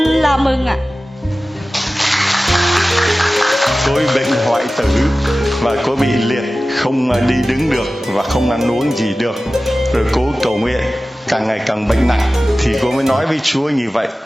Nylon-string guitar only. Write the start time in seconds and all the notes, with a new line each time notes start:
0.05 C3
0.34 G3
0.62 G4
0.90 G3
1.22 D#4
1.55 G3
1.87 D#4
2.17 G3
2.47 F3
3.06 D#4 F4 G#4
3.67 C3
4.25 D#4 F4 G#4
4.83 C#3
5.40 C#4 F4 G#4
5.99 G#3
6.55 C#4 F4 G#4
7.10 G3
7.68 F4 G4 B4
8.27 D3
8.85 F4 G4 B4
9.46 C3
10.05 C4 F4 G4
10.65 C3
11.26 C4 E4 G4
11.88 G3
12.48 C4 E4 G4
13.08 C3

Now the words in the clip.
là mừng ạ cô bị bệnh hoại tử và cô bị liệt không à, đi đứng được và không ăn uống gì được. Rồi cố cầu nguyện, càng ngày càng bệnh nặng. Thì cô mới nói với Chúa như vậy